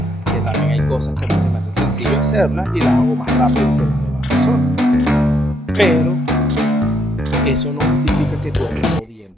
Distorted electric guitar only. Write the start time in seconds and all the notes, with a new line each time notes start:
Already playing: G2 E3
0.27 G2 E3
0.54 G2 D3
1.30 G2 E3
1.77 G2 E3
2.05 D3 A3
2.81 D3 B3
3.28 D3 B3
3.56 D3 A3
4.31 D3 B3
4.78 D3 B3
5.07 D3 A3
5.82 D3 B3
6.28 D3 B3
6.57 D3 A3
7.33 D3 B3
7.80 D3 B3
8.08 G2 D3
8.83 G2 E3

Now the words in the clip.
Que también hay cosas que a mí se me hacen sencillo hacerlas y las hago más rápido que las demás personas. Pero eso no justifica que tú andes jodiendo.